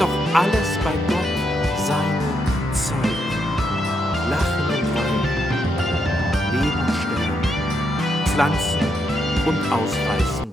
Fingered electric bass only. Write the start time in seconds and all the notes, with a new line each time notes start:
Already playing: D2
0.26 E3
0.53 G2
0.94 E2
1.36 D2
1.78 G2
2.20 D2
2.48 C2
2.89 A1
3.30 A1
3.71 G2
4.12 E2
4.41 F2
4.82 D2
5.23 C2
5.64 F2
6.06 F2
6.33 G2
6.74 E2
7.16 E2
7.57 D2
7.98 E3
8.26 G2
8.67 E2
9.09 D2
9.50 G2
9.92 D2
10.19 C2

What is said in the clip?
doch alles bei Gott seine Zeit. Lachen und weinen, leben und sterben, pflanzen und ausreißen,